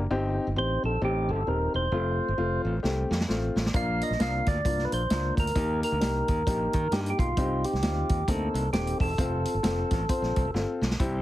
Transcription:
0.10 G1 C4 D#4 G4
0.47 G1
0.56 A1 C4 D#4 G4 C5
0.83 A#1 A4
1.01 A1 C4 D#4 G4
1.29 G1 A4
1.47 D#1 C4 D#4 G4 A#4
1.74 E1 C5
1.92 F1 A3 C4 F4
2.28 G1
2.38 F1 A3 C4 F4
2.65 A1
2.83 C2 A3 C4 G4, snare
3.11 F2, snare
3.20 snare
3.28 A1 A3 C4 F4, snare
3.56 A1, snare
3.66 snare
3.74 A#1 A#3 D4 F4 F5, kick, closed hi-hat
4.01 D#5, closed hi-hat
4.10 A#1, snare
4.19 C2 A#3 D4 F4 F5, snare, closed hi-hat
4.46 D2 D5, kick, snare, closed hi-hat
4.65 C2 A#3 D4 F4, kick, closed hi-hat
4.79 snare
4.85 B4
4.92 A#1 C5, closed hi-hat
5.10 C#2 A#3 D4 F4, snare, closed hi-hat
5.37 D2 A#4, kick, closed hi-hat
5.47 closed hi-hat
5.55 D#2 A#3 D#4 G4, kick, closed hi-hat
5.83 A#4, closed hi-hat
5.92 D2
6.01 C2 A#3 D#4 G4, snare, closed hi-hat
6.28 D#2, kick, closed hi-hat
6.47 A#1 A#3 D#4 G4, kick, closed hi-hat
6.73 D#3, kick, closed hi-hat
6.91 G2 A#3 D#4 G4, snare, closed hi-hat
7.06 closed hi-hat
7.10 G4
7.19 B1 F4, kick, closed hi-hat
7.37 C2 C4 D#4 G4, kick, closed hi-hat
7.64 G4, closed hi-hat
7.73 C2, snare
7.82 D2 C4 D#4 F4, snare, closed hi-hat
8.09 D#2, kick, closed hi-hat
8.28 D2 A#3 C4 D#4 A4, kick, closed hi-hat
8.54 C2, closed hi-hat
8.73 D#1 C4 D#4 G4 A4, snare, closed hi-hat
8.87 closed hi-hat
9.00 E1 A4, kick, open hi-hat
9.18 F1 C4 F4 A4, kick, closed hi-hat
9.45 closed hi-hat
9.54 G1
9.63 F1 C4 F4 A4, snare, closed hi-hat
9.91 A1, kick, snare, closed hi-hat
10.09 C4 F4 C5, kick, closed hi-hat
10.22 A#1, snare
10.36 C2, kick, closed hi-hat
10.45 F1
10.54 G1 C4 F4 A4, snare
10.81 B1, snare
10.91 snare
10.99 C2 C4 E4 G4, kick, closed hi-hat

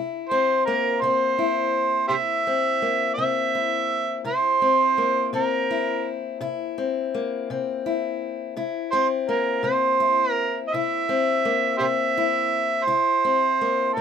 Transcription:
Already playing: C3 E4
0.29 C4 C5
0.65 A#3 A#4
1.01 C3 C4 C5
1.39 E4
2.08 C3 E4 G4 C5 E5
2.47 C4
2.82 A#3
3.14 C3 E5
3.18 C4
3.55 E4
4.25 C3 E4 C5
4.62 C4
4.98 A#3
5.33 C3 C4 A#4
5.71 E4
6.41 C3 E4
6.78 C4
7.14 A#3
7.50 C3 C4
7.86 E4
8.56 C3 E4
8.91 C4 C5
9.29 A#3 A#4
9.63 C3 C4 C5
10.00 E4
10.31 A#4
10.68 D#5 E5
10.74 C3 E4
11.09 C4
11.45 A#3
11.78 C3 C4 G4 C5 E5
12.17 E4
12.84 C3 E4 C5
13.25 C4
13.61 A#3
13.94 C3 A#4

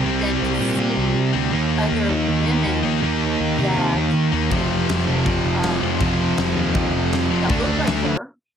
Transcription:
0.04 C2 C3 G3 C4
0.42 C2
0.59 A#2 C3 G3 C4
0.78 A#2
0.97 C2
1.15 C3
1.33 D2 C3 G3 C4
1.52 D#2 D#3 A#3 D#4
1.91 D#2
2.09 D#2 D#3 A#3 D#4
2.28 D#2
2.48 D#2
2.65 D#2
2.83 D#2 D#3 A#3 D#4
3.02 D#2 D#3 A#3 D#4
3.40 D#2
3.58 C3 D#3 A#3 D#4
3.77 C3
3.94 D#2
4.13 D#3
4.32 D#2 D#3 A#3 D#4
4.51 F1 F2 C3 F3, kick, crash
4.89 F1, snare, crash
5.06 F1 F2 C3 F3
5.25 F1 F2 C3 F3, kick, crash
5.44 F1
5.63 F1, snare, crash
5.81 F1 F2 C3 F3
6.00 F1 F2 C3 F3, kick, crash
6.38 F1, snare, crash
6.56 D#2 F2 C3 F3
6.73 D#2 F2 C3 F3, kick, crash
6.94 F1
7.12 F2, snare, crash
7.30 F1 F2 C3 F3
7.49 D2 D3 A3 D4, kick, crash
7.87 D2, snare, crash
8.05 D2 D3 A3 D4

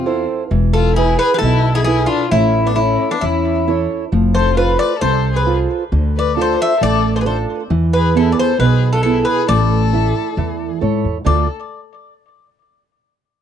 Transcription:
Already playing: E2 C4 F4
0.06 E4 A4 C5
0.51 E1 E3
0.73 F4 A4
0.96 E4 G#4 A4 B4
1.19 G#4 B4
1.34 G#4 B4
1.39 B1 E4 A4
1.43 B2
1.75 E4 G#4
1.84 E4 G#4 A4 B4
2.06 D4 F4
2.31 A1 A3 C#4 E4
2.66 B3 D4
2.76 C#4 E4 A4 C#5
3.11 B3 D4
3.21 E2 E3 C#4 E4
3.68 E4 A4 C#5
4.12 F1 F3
4.34 A4 C5
4.55 F4 A4 B4 C5
4.77 B4 D5
5.00 C2 C3 A4 C5
5.33 G#4 B4
5.47 F4 A4 C5
5.92 D2 D3
6.17 B4 D5
6.37 D4 F4 A4
6.41 C5
6.59 C5 E5
6.81 A1 A3 A4 D5
7.16 A4 C5
7.20 G#4 B4
7.26 D4 F4 A4 C5
7.70 E2 E3
7.93 G#4 B4
8.15 B3 E4 G#4 A4
8.32 B4 D5
8.38 A4 C5
8.59 B1 B2 G#4 B4
8.93 F4 A4
9.03 B3 E4 G#4 A4
9.25 G#4 B4
9.48 A1 A3 A4 D5
9.93 E4 A4 E5
10.37 E2 E3
10.81 G#2 E4 A4 C#5
11.05 E2
11.25 D2 D3 A3 D4 F4 A4 D5

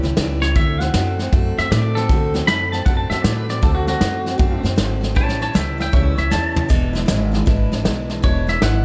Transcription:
0.03 C#2 G3 C#4 E4, snare
0.16 C#2 E3 G3 C#4 E4, snare, hi-hat pedal
0.41 G3 C#4 E4 C#5, snare
0.55 D2 D3 A3 C4 F#4 E5, kick, snare
0.80 A3 C4 F#4 F#5, snare
0.94 F#2 D3 A3 C4 F#4, snare, hi-hat pedal
1.19 A3 C4 F#4, snare
1.32 F#2 D3 A3 C4 F#4, kick, snare
1.58 F#2 A3 C4 F#4 E5, snare
1.71 A2 D3 A3 C4 F#4 D5, snare, hi-hat pedal
1.95 A3 C4 F#4 A4, snare
2.09 D2 D3 A3 C4 F#4, kick, snare
2.34 A3 C4 F#4, snare
2.47 F#2 D3 A3 C4 F#4 B5, snare, hi-hat pedal
2.72 A3 C4 F#4 A5, snare
2.86 F#2 D3 A3 C4 F#4 F#5, kick, snare
2.97 A5
3.10 F#2 A3 C4 F#4 E5, snare
3.22 A2 D3 A3 C4 D5, snare, hi-hat pedal
3.27 F#4
3.36 B4
3.49 A3 C4 F#4 D5, snare
3.62 D2 D3 A3 C4 F#4 A4, kick, snare
3.75 F#4
3.87 A3 C4 F#4, snare
4.01 F#2 D3 A3 C4 F#4, snare, hi-hat pedal
4.26 A3 C4 F#4, snare
4.38 F#2 D3 A3 C4 F#4, kick, snare
4.63 F#2 A3 C4 F#4, snare
4.76 G#1 D3 A3 C4 F#4, snare, hi-hat pedal
5.01 A3 C4 F#4, snare
5.15 A1 A2 E3 G3 C#4 E4 C#5 A5, kick, snare
5.29 snare
5.40 G3 C#4 E4 C#5 A5, snare
5.53 C#2 E3 G3 C#4 E4 E5 G5, snare, hi-hat pedal
5.78 G3 C#4 E4 E5 G5, snare
5.92 C#2 A2 E3 G3 C#4 E4 C#5 E5, kick, snare
6.17 C#2 G3 C#4 E4 C#5 E5, snare
6.30 E2 E3 G3 C#4 E4 A5, snare, hi-hat pedal
6.55 G3 C#4 E4, floor tom
6.68 E1 E2 B2 E3 G#3 D4 E4, kick, snare, splash
6.93 E3 G#3 D4 E4, snare
7.06 G#1 E3 G#3 D4 E4, snare, hi-hat pedal
7.32 E3 G#3 D4 E4, snare
7.46 G#1 E2 B2 E3 G#3 D4 E4, kick, snare
7.72 G#1 E3 G#3 D4 E4, snare
7.85 B1 E3 G#3 D4 E4, snare, hi-hat pedal
8.10 E3 G#3 D4 E4, snare
8.22 E1 E2 B2 E3 G#3 D4 E4 C#5, kick, snare
8.47 E3 G#3 D4 E4 E5, snare
8.61 G#1 E3 G#3 D4 E4 F#5, snare, hi-hat pedal

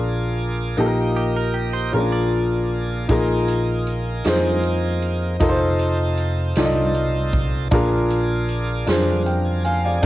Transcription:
Already playing: A#1 A#2 A#3 D4 F4 G#4 D5
0.77 A#1 A#2 A#3 D#4 G4 A4 D#5
0.86 A#4
1.17 G4
1.37 A#4
1.54 G4
1.73 C5
1.92 A#1 A#2 A#3 C#4 F4 G#4 A#4 C#5
1.98 D4 D5
2.12 D5
3.08 A#1 A#2 A#3 D#4 F4 G#4 A#4 D5, kick, closed hi-hat
3.15 D#5
3.48 closed hi-hat
3.87 closed hi-hat
4.24 F2 D#4 F4 G#4 C5, snare, closed hi-hat
4.63 closed hi-hat
5.02 closed hi-hat
5.40 F1 C4 D#4 F4 A4 A#4 D#5, kick, closed hi-hat
5.49 C5
5.79 closed hi-hat
6.17 closed hi-hat
6.55 C2 D#4 F4 A4 D5, snare, closed hi-hat
6.65 D#5
6.95 closed hi-hat
7.33 kick, closed hi-hat
7.71 A#1 A#2 A#3 D4 F4 G#4 A#4 D5, kick, closed hi-hat
8.10 closed hi-hat
8.49 closed hi-hat
8.87 F2 D4 F4 G#4 C5, snare, closed hi-hat
9.26 G5, closed hi-hat
9.45 D5 G#5
9.64 C5 F5 G#5, closed hi-hat
9.84 G#4 D5 F5
10.02 D4 G4 D5

